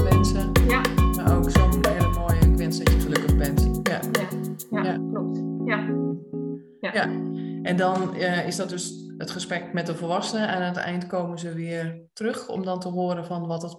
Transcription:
0.11 0.94 F#1 loud
0.11 0.52 E3 medium
0.11 0.52 A3 medium
0.11 0.52 C#4 medium
0.11 0.53 F#4 loud
0.11 high agogo medium
0.11 shaker medium
0.27 shaker soft
0.40 shaker medium
0.56 0.95 E3 medium
0.56 0.95 A3 medium
0.56 0.95 C#4 medium
0.56 0.95 F#4 medium
0.56 finger snap medium
0.56 kick loud
0.56 cross-stick medium
0.56 shaker medium
0.69 high agogo medium
0.69 shaker medium
0.85 finger snap medium
0.85 cross-stick medium
0.85 shaker medium
0.98 1.25 E3 medium
0.98 1.25 A3 medium
0.98 1.25 C#4 medium
0.98 1.25 F#4 medium
0.98 kick medium
0.98 high agogo medium
0.98 shaker medium
1.14 shaker loud
1.27 1.51 E1 loud
1.27 1.48 E3 medium
1.27 1.49 B3 medium
1.27 1.49 C#4 medium
1.27 1.49 G#4 loud
1.27 shaker medium
1.43 shaker medium
1.55 1.93 B1 medium
1.55 finger snap medium
1.55 kick medium
1.55 cross-stick medium
1.55 high agogo medium
1.55 shaker soft
1.71 1.92 E3 medium
1.71 1.92 B3 medium
1.71 1.92 C#4 medium
1.71 1.92 G#4 medium
1.71 shaker medium
1.84 finger snap medium
1.84 cross-stick medium
1.84 low woodblock medium
1.84 shaker medium
2.00 2.25 F#1 medium
2.00 high agogo medium
2.00 shaker medium
2.13 shaker soft
2.29 2.40 E1 medium
2.29 shaker medium
2.42 2.83 E3 medium
2.42 2.83 A3 medium
2.42 2.83 C#4 medium
2.42 2.83 F#4 loud
2.42 kick loud
2.42 shaker medium
2.57 shaker soft
2.71 shaker medium
2.87 3.26 E3 medium
2.87 3.26 A3 medium
2.87 3.26 C#4 medium
2.87 3.26 F#4 medium
2.87 finger snap medium
2.87 kick loud
2.87 cross-stick medium
2.87 shaker medium
3.00 shaker medium
3.15 finger snap medium
3.15 cross-stick medium
3.15 shaker soft
3.28 3.55 E3 medium
3.28 3.56 A3 medium
3.28 3.56 C#4 medium
3.28 3.56 F#4 medium
3.28 kick medium
3.28 shaker medium
3.44 shaker loud
3.57 3.79 D#3 medium
3.57 3.79 G#3 medium
3.57 3.79 B3 medium
3.57 3.79 F#4 loud
3.57 kick medium
3.57 shaker medium
3.74 shaker medium
3.86 finger snap medium
3.86 cross-stick medium
3.86 shaker soft
4.02 4.22 D#3 medium
4.02 4.22 G#3 medium
4.02 4.22 B3 medium
4.02 4.23 F#4 medium
4.02 shaker medium
4.15 finger snap medium
4.15 cross-stick medium
4.15 shaker medium
4.31 4.51 D#3 medium
4.31 4.51 G#3 medium
4.31 4.51 B3 medium
4.31 4.51 F#4 medium
4.31 shaker soft
4.44 shaker soft
4.60 shaker medium
4.73 5.14 E3 medium
4.73 5.14 A3 medium
4.73 5.14 C#4 medium
4.73 5.14 F#4 loud
5.17 5.56 E3 medium
5.17 5.56 A3 medium
5.17 5.56 C#4 medium
5.17 5.57 F#4 medium
5.59 5.86 E3 medium
5.59 5.86 A3 medium
5.59 5.86 C#4 medium
5.59 5.87 F#4 medium
5.88 6.10 E3 medium
5.88 6.10 B3 medium
5.88 6.10 C#4 medium
5.88 6.10 G#4 loud
6.33 6.53 E3 medium
6.33 6.53 B3 medium
6.33 6.53 C#4 medium
6.33 6.53 G#4 medium
7.03 10.63 E3 medium
7.03 10.63 A3 medium
7.03 10.64 C#4 medium
7.03 10.64 F#4 medium

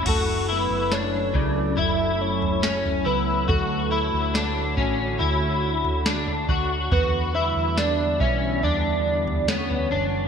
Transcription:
0.06 0.67 F#1 medium
0.06 3.45 F#3 medium
0.06 3.46 A3 medium
0.06 3.46 E4 medium
0.06 0.48 F#4 medium
0.06 3.46 A4 medium
0.06 0.52 A4 medium
0.06 kick medium
0.06 floor tom medium
0.06 crash medium
0.49 0.91 E4 medium
0.49 0.92 B4 loud
0.70 1.31 F#1 medium
0.91 1.34 D4 medium
0.91 1.37 C#5 medium
0.91 snare medium
1.34 1.75 C#2 medium
1.34 1.77 C#3 medium
1.34 1.80 D5 loud
1.34 kick medium
1.77 3.02 F#1 medium
1.77 2.63 E4 medium
1.77 2.23 E5 loud
1.77 floor tom medium
2.21 3.07 C#5 loud
2.42 floor tom medium
2.62 3.05 C#4 medium
2.62 snare loud
2.85 floor tom medium
3.05 3.47 C#2 medium
3.05 3.47 E4 medium
3.05 3.50 B4 loud
3.48 4.10 D2 medium
3.48 6.89 D3 medium
3.48 6.89 A3 medium
3.48 3.91 F#4 medium
3.48 6.89 F#4 medium
3.48 4.34 A4 medium
3.48 6.89 C#5 medium
3.48 kick loud
3.48 floor tom medium
3.91 4.34 E4 medium
4.14 4.74 D2 medium
4.34 4.76 D4 medium
4.34 snare medium
4.77 5.18 A1 medium
4.77 5.20 C#4 medium
4.77 kick medium
5.19 6.45 D2 medium
5.19 6.05 E4 medium
5.19 floor tom medium
5.85 floor tom medium
6.06 6.49 D4 medium
6.06 snare loud
6.27 floor tom medium
6.49 6.89 D2 medium
6.49 6.91 F#4 medium
6.49 kick medium
6.92 7.53 E2 medium
6.92 10.28 D3 medium
6.92 10.28 E3 medium
6.92 10.28 G3 medium
6.92 10.28 B3 medium
6.92 7.34 F#4 medium
6.92 7.36 B4 loud
6.92 kick medium
6.92 floor tom medium
7.35 7.77 E4 medium
7.35 7.79 E5 loud
7.56 8.17 E2 medium
7.77 8.20 D4 medium
7.77 8.23 D5 loud
7.77 snare medium
8.20 8.61 B1 medium
8.20 8.63 C#4 medium
8.20 8.65 E5 loud
8.20 kick loud
8.63 9.88 E2 medium
8.63 9.48 D4 medium
8.63 9.50 D5 loud
8.63 floor tom medium
9.27 floor tom medium
9.48 9.91 B3 medium
9.48 10.28 C#5 medium
9.48 snare loud
9.71 floor tom medium
9.91 10.28 F#1 medium
9.91 10.28 D4 medium

